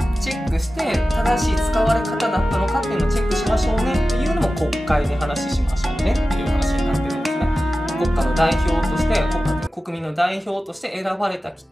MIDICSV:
0, 0, Header, 1, 7, 480
1, 0, Start_track
1, 0, Tempo, 631579
1, 711, Time_signature, 4, 2, 24, 8
1, 7350, End_track
2, 0, Start_track
2, 0, Title_t, "Synth texture"
2, 0, Program_c, 0, 99
2, 715, Note_on_c, 0, 65, 78
2, 715, Note_on_c, 0, 77, 79
2, 7350, Note_off_c, 0, 65, 0
2, 7350, Note_off_c, 0, 77, 0
2, 7350, End_track
3, 0, Start_track
3, 0, Title_t, "Duduk"
3, 0, Program_c, 1, 69
3, 0, Note_on_c, 1, 58, 84
3, 233, Note_off_c, 1, 58, 0
3, 662, Note_on_c, 1, 65, 71
3, 721, Note_on_c, 1, 63, 120
3, 733, Note_off_c, 1, 65, 0
3, 1672, Note_on_c, 1, 70, 127
3, 1684, Note_off_c, 1, 63, 0
3, 2152, Note_on_c, 1, 68, 117
3, 2163, Note_off_c, 1, 70, 0
3, 2630, Note_on_c, 1, 66, 115
3, 2641, Note_off_c, 1, 68, 0
3, 2818, Note_off_c, 1, 66, 0
3, 2823, Note_on_c, 1, 66, 65
3, 2874, Note_on_c, 1, 65, 97
3, 2885, Note_off_c, 1, 66, 0
3, 3593, Note_off_c, 1, 65, 0
3, 4548, Note_on_c, 1, 61, 113
3, 5512, Note_on_c, 1, 63, 117
3, 5523, Note_off_c, 1, 61, 0
3, 5992, Note_on_c, 1, 65, 115
3, 6003, Note_off_c, 1, 63, 0
3, 6234, Note_on_c, 1, 63, 121
3, 6245, Note_off_c, 1, 65, 0
3, 7350, Note_off_c, 1, 63, 0
3, 7350, End_track
4, 0, Start_track
4, 0, Title_t, "Nylon-string guitar"
4, 0, Program_c, 2, 24
4, 0, Note_on_c, 2, 66, 69
4, 220, Note_off_c, 2, 66, 0
4, 231, Note_on_c, 2, 61, 88
4, 350, Note_off_c, 2, 61, 0
4, 598, Note_on_c, 2, 66, 74
4, 701, Note_off_c, 2, 66, 0
4, 712, Note_on_c, 2, 63, 104
4, 824, Note_off_c, 2, 63, 0
4, 838, Note_on_c, 2, 63, 99
4, 903, Note_off_c, 2, 63, 0
4, 952, Note_on_c, 2, 66, 80
4, 1065, Note_off_c, 2, 66, 0
4, 1078, Note_on_c, 2, 63, 95
4, 1181, Note_off_c, 2, 63, 0
4, 1192, Note_on_c, 2, 75, 82
4, 1310, Note_off_c, 2, 75, 0
4, 1318, Note_on_c, 2, 66, 78
4, 1383, Note_off_c, 2, 66, 0
4, 1674, Note_on_c, 2, 63, 96
4, 1901, Note_off_c, 2, 63, 0
4, 1912, Note_on_c, 2, 66, 69
4, 2140, Note_off_c, 2, 66, 0
4, 2152, Note_on_c, 2, 61, 89
4, 2270, Note_off_c, 2, 61, 0
4, 2517, Note_on_c, 2, 66, 80
4, 2620, Note_off_c, 2, 66, 0
4, 2631, Note_on_c, 2, 63, 103
4, 2744, Note_off_c, 2, 63, 0
4, 2756, Note_on_c, 2, 63, 104
4, 2822, Note_off_c, 2, 63, 0
4, 2871, Note_on_c, 2, 66, 75
4, 2984, Note_off_c, 2, 66, 0
4, 2996, Note_on_c, 2, 63, 107
4, 3100, Note_off_c, 2, 63, 0
4, 3111, Note_on_c, 2, 75, 76
4, 3230, Note_off_c, 2, 75, 0
4, 3237, Note_on_c, 2, 66, 77
4, 3303, Note_off_c, 2, 66, 0
4, 3592, Note_on_c, 2, 63, 105
4, 3820, Note_off_c, 2, 63, 0
4, 3834, Note_on_c, 2, 66, 76
4, 4061, Note_off_c, 2, 66, 0
4, 4073, Note_on_c, 2, 61, 88
4, 4191, Note_off_c, 2, 61, 0
4, 4439, Note_on_c, 2, 66, 84
4, 4541, Note_off_c, 2, 66, 0
4, 4553, Note_on_c, 2, 63, 103
4, 4665, Note_off_c, 2, 63, 0
4, 4677, Note_on_c, 2, 63, 99
4, 4743, Note_off_c, 2, 63, 0
4, 4791, Note_on_c, 2, 65, 75
4, 4904, Note_off_c, 2, 65, 0
4, 4915, Note_on_c, 2, 63, 103
4, 5019, Note_off_c, 2, 63, 0
4, 5032, Note_on_c, 2, 75, 83
4, 5151, Note_off_c, 2, 75, 0
4, 5155, Note_on_c, 2, 65, 76
4, 5221, Note_off_c, 2, 65, 0
4, 5510, Note_on_c, 2, 63, 100
4, 5739, Note_off_c, 2, 63, 0
4, 5749, Note_on_c, 2, 65, 74
4, 5979, Note_off_c, 2, 65, 0
4, 5990, Note_on_c, 2, 61, 85
4, 6110, Note_off_c, 2, 61, 0
4, 6354, Note_on_c, 2, 65, 84
4, 6459, Note_off_c, 2, 65, 0
4, 6469, Note_on_c, 2, 63, 101
4, 6583, Note_off_c, 2, 63, 0
4, 6595, Note_on_c, 2, 63, 105
4, 6661, Note_off_c, 2, 63, 0
4, 6710, Note_on_c, 2, 65, 77
4, 6823, Note_off_c, 2, 65, 0
4, 6832, Note_on_c, 2, 63, 104
4, 6938, Note_off_c, 2, 63, 0
4, 6949, Note_on_c, 2, 75, 77
4, 7069, Note_off_c, 2, 75, 0
4, 7076, Note_on_c, 2, 65, 74
4, 7142, Note_off_c, 2, 65, 0
4, 7350, End_track
5, 0, Start_track
5, 0, Title_t, "Analog synth pad"
5, 0, Program_c, 3, 89
5, 0, Note_on_c, 3, 51, 88
5, 0, Note_on_c, 3, 54, 82
5, 0, Note_on_c, 3, 56, 82
5, 0, Note_on_c, 3, 77, 92
5, 683, Note_off_c, 3, 77, 0
5, 684, Note_off_c, 3, 54, 0
5, 711, Note_on_c, 3, 59, 76
5, 713, Note_on_c, 3, 68, 96
5, 2613, Note_off_c, 3, 68, 0
5, 2635, Note_on_c, 3, 54, 97
5, 4521, Note_off_c, 3, 56, 0
5, 4521, Note_off_c, 3, 59, 0
5, 4523, Note_off_c, 3, 51, 0
5, 4534, Note_off_c, 3, 54, 0
5, 4551, Note_on_c, 3, 51, 87
5, 4552, Note_on_c, 3, 53, 87
5, 4552, Note_on_c, 3, 58, 83
5, 4552, Note_on_c, 3, 65, 98
5, 6452, Note_off_c, 3, 65, 0
5, 6472, Note_on_c, 3, 63, 99
5, 7350, Note_off_c, 3, 51, 0
5, 7350, Note_off_c, 3, 53, 0
5, 7350, Note_off_c, 3, 58, 0
5, 7350, Note_off_c, 3, 63, 0
5, 7350, End_track
6, 0, Start_track
6, 0, Title_t, "FM bass"
6, 0, Program_c, 4, 39
6, 0, Note_on_c, 4, 27, 90
6, 171, Note_off_c, 4, 27, 0
6, 357, Note_on_c, 4, 27, 99
6, 434, Note_off_c, 4, 27, 0
6, 713, Note_on_c, 4, 27, 94
6, 1010, Note_off_c, 4, 27, 0
6, 1077, Note_on_c, 4, 27, 91
6, 1435, Note_on_c, 4, 34, 84
6, 1446, Note_off_c, 4, 27, 0
6, 1513, Note_off_c, 4, 34, 0
6, 1801, Note_on_c, 4, 27, 89
6, 1875, Note_off_c, 4, 27, 0
6, 2278, Note_on_c, 4, 27, 74
6, 2571, Note_off_c, 4, 27, 0
6, 2632, Note_on_c, 4, 27, 103
6, 2930, Note_off_c, 4, 27, 0
6, 2997, Note_on_c, 4, 27, 94
6, 3353, Note_on_c, 4, 34, 92
6, 3364, Note_off_c, 4, 27, 0
6, 3432, Note_off_c, 4, 34, 0
6, 3719, Note_on_c, 4, 27, 94
6, 3794, Note_off_c, 4, 27, 0
6, 4196, Note_on_c, 4, 27, 81
6, 4490, Note_off_c, 4, 27, 0
6, 4550, Note_on_c, 4, 27, 100
6, 4849, Note_off_c, 4, 27, 0
6, 4916, Note_on_c, 4, 27, 92
6, 5270, Note_on_c, 4, 34, 84
6, 5282, Note_off_c, 4, 27, 0
6, 5351, Note_off_c, 4, 34, 0
6, 5637, Note_on_c, 4, 27, 95
6, 5713, Note_off_c, 4, 27, 0
6, 6117, Note_on_c, 4, 27, 82
6, 6410, Note_off_c, 4, 27, 0
6, 6469, Note_on_c, 4, 27, 107
6, 6769, Note_off_c, 4, 27, 0
6, 6836, Note_on_c, 4, 27, 85
6, 7191, Note_on_c, 4, 34, 84
6, 7202, Note_off_c, 4, 27, 0
6, 7271, Note_off_c, 4, 34, 0
6, 7350, End_track
7, 0, Start_track
7, 0, Title_t, "Drums"
7, 0, Note_on_c, 9, 77, 57
7, 5, Note_on_c, 9, 82, 79
7, 75, Note_off_c, 9, 77, 0
7, 81, Note_off_c, 9, 82, 0
7, 123, Note_on_c, 9, 42, 29
7, 130, Note_on_c, 9, 82, 42
7, 199, Note_off_c, 9, 42, 0
7, 206, Note_off_c, 9, 82, 0
7, 237, Note_on_c, 9, 42, 60
7, 243, Note_on_c, 9, 82, 35
7, 313, Note_off_c, 9, 42, 0
7, 319, Note_off_c, 9, 82, 0
7, 357, Note_on_c, 9, 36, 108
7, 362, Note_on_c, 9, 42, 28
7, 433, Note_off_c, 9, 36, 0
7, 438, Note_off_c, 9, 42, 0
7, 482, Note_on_c, 9, 82, 76
7, 558, Note_off_c, 9, 82, 0
7, 602, Note_on_c, 9, 42, 42
7, 602, Note_on_c, 9, 77, 72
7, 608, Note_on_c, 9, 82, 47
7, 678, Note_off_c, 9, 42, 0
7, 678, Note_off_c, 9, 77, 0
7, 684, Note_off_c, 9, 82, 0
7, 712, Note_on_c, 9, 36, 109
7, 717, Note_on_c, 9, 42, 67
7, 723, Note_on_c, 9, 82, 34
7, 788, Note_off_c, 9, 36, 0
7, 793, Note_off_c, 9, 42, 0
7, 799, Note_off_c, 9, 82, 0
7, 834, Note_on_c, 9, 62, 54
7, 841, Note_on_c, 9, 42, 44
7, 910, Note_off_c, 9, 62, 0
7, 917, Note_off_c, 9, 42, 0
7, 949, Note_on_c, 9, 63, 75
7, 955, Note_on_c, 9, 77, 77
7, 961, Note_on_c, 9, 82, 72
7, 1025, Note_off_c, 9, 63, 0
7, 1031, Note_off_c, 9, 77, 0
7, 1037, Note_off_c, 9, 82, 0
7, 1069, Note_on_c, 9, 62, 47
7, 1077, Note_on_c, 9, 36, 111
7, 1086, Note_on_c, 9, 82, 45
7, 1145, Note_off_c, 9, 62, 0
7, 1153, Note_off_c, 9, 36, 0
7, 1162, Note_off_c, 9, 82, 0
7, 1196, Note_on_c, 9, 42, 67
7, 1202, Note_on_c, 9, 82, 34
7, 1272, Note_off_c, 9, 42, 0
7, 1278, Note_off_c, 9, 82, 0
7, 1320, Note_on_c, 9, 42, 31
7, 1396, Note_off_c, 9, 42, 0
7, 1422, Note_on_c, 9, 64, 101
7, 1440, Note_on_c, 9, 82, 77
7, 1498, Note_off_c, 9, 64, 0
7, 1516, Note_off_c, 9, 82, 0
7, 1557, Note_on_c, 9, 62, 46
7, 1559, Note_on_c, 9, 42, 28
7, 1565, Note_on_c, 9, 82, 43
7, 1633, Note_off_c, 9, 62, 0
7, 1635, Note_off_c, 9, 42, 0
7, 1641, Note_off_c, 9, 82, 0
7, 1674, Note_on_c, 9, 26, 76
7, 1674, Note_on_c, 9, 42, 69
7, 1680, Note_on_c, 9, 82, 37
7, 1750, Note_off_c, 9, 26, 0
7, 1750, Note_off_c, 9, 42, 0
7, 1756, Note_off_c, 9, 82, 0
7, 1907, Note_on_c, 9, 64, 89
7, 1911, Note_on_c, 9, 36, 99
7, 1920, Note_on_c, 9, 82, 74
7, 1983, Note_off_c, 9, 64, 0
7, 1987, Note_off_c, 9, 36, 0
7, 1996, Note_off_c, 9, 82, 0
7, 2039, Note_on_c, 9, 42, 28
7, 2039, Note_on_c, 9, 77, 55
7, 2045, Note_on_c, 9, 82, 42
7, 2115, Note_off_c, 9, 42, 0
7, 2115, Note_off_c, 9, 77, 0
7, 2121, Note_off_c, 9, 82, 0
7, 2153, Note_on_c, 9, 42, 65
7, 2160, Note_on_c, 9, 82, 33
7, 2229, Note_off_c, 9, 42, 0
7, 2236, Note_off_c, 9, 82, 0
7, 2275, Note_on_c, 9, 63, 70
7, 2278, Note_on_c, 9, 42, 29
7, 2351, Note_off_c, 9, 63, 0
7, 2354, Note_off_c, 9, 42, 0
7, 2388, Note_on_c, 9, 62, 53
7, 2399, Note_on_c, 9, 82, 81
7, 2464, Note_off_c, 9, 62, 0
7, 2475, Note_off_c, 9, 82, 0
7, 2518, Note_on_c, 9, 42, 45
7, 2523, Note_on_c, 9, 63, 55
7, 2524, Note_on_c, 9, 82, 47
7, 2594, Note_off_c, 9, 42, 0
7, 2599, Note_off_c, 9, 63, 0
7, 2600, Note_off_c, 9, 82, 0
7, 2632, Note_on_c, 9, 36, 113
7, 2635, Note_on_c, 9, 42, 68
7, 2641, Note_on_c, 9, 82, 33
7, 2708, Note_off_c, 9, 36, 0
7, 2711, Note_off_c, 9, 42, 0
7, 2717, Note_off_c, 9, 82, 0
7, 2758, Note_on_c, 9, 42, 43
7, 2758, Note_on_c, 9, 62, 50
7, 2834, Note_off_c, 9, 42, 0
7, 2834, Note_off_c, 9, 62, 0
7, 2869, Note_on_c, 9, 63, 79
7, 2873, Note_on_c, 9, 77, 79
7, 2879, Note_on_c, 9, 82, 68
7, 2945, Note_off_c, 9, 63, 0
7, 2949, Note_off_c, 9, 77, 0
7, 2955, Note_off_c, 9, 82, 0
7, 2998, Note_on_c, 9, 62, 48
7, 3004, Note_on_c, 9, 82, 46
7, 3074, Note_off_c, 9, 62, 0
7, 3080, Note_off_c, 9, 82, 0
7, 3113, Note_on_c, 9, 42, 68
7, 3119, Note_on_c, 9, 82, 36
7, 3189, Note_off_c, 9, 42, 0
7, 3195, Note_off_c, 9, 82, 0
7, 3237, Note_on_c, 9, 63, 33
7, 3239, Note_on_c, 9, 42, 31
7, 3313, Note_off_c, 9, 63, 0
7, 3315, Note_off_c, 9, 42, 0
7, 3351, Note_on_c, 9, 64, 87
7, 3360, Note_on_c, 9, 82, 75
7, 3427, Note_off_c, 9, 64, 0
7, 3436, Note_off_c, 9, 82, 0
7, 3473, Note_on_c, 9, 62, 57
7, 3477, Note_on_c, 9, 36, 61
7, 3479, Note_on_c, 9, 42, 29
7, 3485, Note_on_c, 9, 82, 41
7, 3549, Note_off_c, 9, 62, 0
7, 3553, Note_off_c, 9, 36, 0
7, 3555, Note_off_c, 9, 42, 0
7, 3561, Note_off_c, 9, 82, 0
7, 3594, Note_on_c, 9, 26, 80
7, 3594, Note_on_c, 9, 42, 73
7, 3600, Note_on_c, 9, 82, 34
7, 3670, Note_off_c, 9, 26, 0
7, 3670, Note_off_c, 9, 42, 0
7, 3676, Note_off_c, 9, 82, 0
7, 3831, Note_on_c, 9, 64, 87
7, 3832, Note_on_c, 9, 36, 94
7, 3840, Note_on_c, 9, 82, 74
7, 3907, Note_off_c, 9, 64, 0
7, 3908, Note_off_c, 9, 36, 0
7, 3916, Note_off_c, 9, 82, 0
7, 3959, Note_on_c, 9, 42, 29
7, 3965, Note_on_c, 9, 82, 40
7, 4035, Note_off_c, 9, 42, 0
7, 4041, Note_off_c, 9, 82, 0
7, 4075, Note_on_c, 9, 42, 66
7, 4082, Note_on_c, 9, 82, 34
7, 4151, Note_off_c, 9, 42, 0
7, 4158, Note_off_c, 9, 82, 0
7, 4196, Note_on_c, 9, 36, 107
7, 4200, Note_on_c, 9, 42, 33
7, 4272, Note_off_c, 9, 36, 0
7, 4276, Note_off_c, 9, 42, 0
7, 4320, Note_on_c, 9, 82, 71
7, 4396, Note_off_c, 9, 82, 0
7, 4438, Note_on_c, 9, 42, 45
7, 4438, Note_on_c, 9, 77, 86
7, 4444, Note_on_c, 9, 82, 43
7, 4514, Note_off_c, 9, 42, 0
7, 4514, Note_off_c, 9, 77, 0
7, 4520, Note_off_c, 9, 82, 0
7, 4551, Note_on_c, 9, 36, 119
7, 4551, Note_on_c, 9, 42, 66
7, 4557, Note_on_c, 9, 82, 32
7, 4627, Note_off_c, 9, 36, 0
7, 4627, Note_off_c, 9, 42, 0
7, 4633, Note_off_c, 9, 82, 0
7, 4671, Note_on_c, 9, 62, 55
7, 4678, Note_on_c, 9, 42, 47
7, 4747, Note_off_c, 9, 62, 0
7, 4754, Note_off_c, 9, 42, 0
7, 4789, Note_on_c, 9, 63, 71
7, 4794, Note_on_c, 9, 77, 82
7, 4800, Note_on_c, 9, 82, 72
7, 4865, Note_off_c, 9, 63, 0
7, 4870, Note_off_c, 9, 77, 0
7, 4876, Note_off_c, 9, 82, 0
7, 4910, Note_on_c, 9, 62, 57
7, 4916, Note_on_c, 9, 36, 105
7, 4925, Note_on_c, 9, 82, 43
7, 4986, Note_off_c, 9, 62, 0
7, 4992, Note_off_c, 9, 36, 0
7, 5001, Note_off_c, 9, 82, 0
7, 5032, Note_on_c, 9, 42, 72
7, 5038, Note_on_c, 9, 82, 35
7, 5108, Note_off_c, 9, 42, 0
7, 5114, Note_off_c, 9, 82, 0
7, 5156, Note_on_c, 9, 42, 33
7, 5232, Note_off_c, 9, 42, 0
7, 5268, Note_on_c, 9, 64, 97
7, 5278, Note_on_c, 9, 82, 73
7, 5344, Note_off_c, 9, 64, 0
7, 5354, Note_off_c, 9, 82, 0
7, 5393, Note_on_c, 9, 62, 51
7, 5398, Note_on_c, 9, 42, 32
7, 5404, Note_on_c, 9, 82, 42
7, 5469, Note_off_c, 9, 62, 0
7, 5474, Note_off_c, 9, 42, 0
7, 5480, Note_off_c, 9, 82, 0
7, 5512, Note_on_c, 9, 26, 80
7, 5512, Note_on_c, 9, 42, 71
7, 5518, Note_on_c, 9, 82, 35
7, 5588, Note_off_c, 9, 26, 0
7, 5588, Note_off_c, 9, 42, 0
7, 5594, Note_off_c, 9, 82, 0
7, 5746, Note_on_c, 9, 64, 79
7, 5750, Note_on_c, 9, 36, 98
7, 5758, Note_on_c, 9, 82, 72
7, 5822, Note_off_c, 9, 64, 0
7, 5826, Note_off_c, 9, 36, 0
7, 5834, Note_off_c, 9, 82, 0
7, 5877, Note_on_c, 9, 42, 31
7, 5877, Note_on_c, 9, 77, 60
7, 5883, Note_on_c, 9, 82, 40
7, 5953, Note_off_c, 9, 42, 0
7, 5953, Note_off_c, 9, 77, 0
7, 5959, Note_off_c, 9, 82, 0
7, 5992, Note_on_c, 9, 42, 69
7, 5998, Note_on_c, 9, 82, 31
7, 6068, Note_off_c, 9, 42, 0
7, 6074, Note_off_c, 9, 82, 0
7, 6111, Note_on_c, 9, 63, 76
7, 6117, Note_on_c, 9, 42, 33
7, 6187, Note_off_c, 9, 63, 0
7, 6193, Note_off_c, 9, 42, 0
7, 6224, Note_on_c, 9, 62, 60
7, 6238, Note_on_c, 9, 82, 74
7, 6300, Note_off_c, 9, 62, 0
7, 6314, Note_off_c, 9, 82, 0
7, 6355, Note_on_c, 9, 63, 61
7, 6358, Note_on_c, 9, 42, 49
7, 6364, Note_on_c, 9, 82, 44
7, 6431, Note_off_c, 9, 63, 0
7, 6434, Note_off_c, 9, 42, 0
7, 6440, Note_off_c, 9, 82, 0
7, 6470, Note_on_c, 9, 36, 109
7, 6474, Note_on_c, 9, 42, 72
7, 6480, Note_on_c, 9, 82, 35
7, 6546, Note_off_c, 9, 36, 0
7, 6550, Note_off_c, 9, 42, 0
7, 6556, Note_off_c, 9, 82, 0
7, 6591, Note_on_c, 9, 62, 56
7, 6597, Note_on_c, 9, 42, 49
7, 6667, Note_off_c, 9, 62, 0
7, 6673, Note_off_c, 9, 42, 0
7, 6710, Note_on_c, 9, 63, 84
7, 6713, Note_on_c, 9, 77, 81
7, 6720, Note_on_c, 9, 82, 76
7, 6786, Note_off_c, 9, 63, 0
7, 6789, Note_off_c, 9, 77, 0
7, 6796, Note_off_c, 9, 82, 0
7, 6825, Note_on_c, 9, 62, 56
7, 6845, Note_on_c, 9, 82, 46
7, 6901, Note_off_c, 9, 62, 0
7, 6921, Note_off_c, 9, 82, 0
7, 6955, Note_on_c, 9, 42, 75
7, 6961, Note_on_c, 9, 82, 33
7, 7031, Note_off_c, 9, 42, 0
7, 7037, Note_off_c, 9, 82, 0
7, 7068, Note_on_c, 9, 63, 38
7, 7080, Note_on_c, 9, 42, 33
7, 7144, Note_off_c, 9, 63, 0
7, 7156, Note_off_c, 9, 42, 0
7, 7185, Note_on_c, 9, 64, 98
7, 7201, Note_on_c, 9, 82, 69
7, 7261, Note_off_c, 9, 64, 0
7, 7277, Note_off_c, 9, 82, 0
7, 7314, Note_on_c, 9, 62, 54
7, 7315, Note_on_c, 9, 36, 61
7, 7320, Note_on_c, 9, 42, 32
7, 7326, Note_on_c, 9, 82, 42
7, 7350, Note_off_c, 9, 36, 0
7, 7350, Note_off_c, 9, 42, 0
7, 7350, Note_off_c, 9, 62, 0
7, 7350, Note_off_c, 9, 82, 0
7, 7350, End_track
0, 0, End_of_file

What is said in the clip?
チェックして正しい使われ方だったのかっていうのをチェックしましょうねっていうのも国会で話しましょうねっていう話になってるんですね。国家の代表として、国家という国民の代表として選ばれた、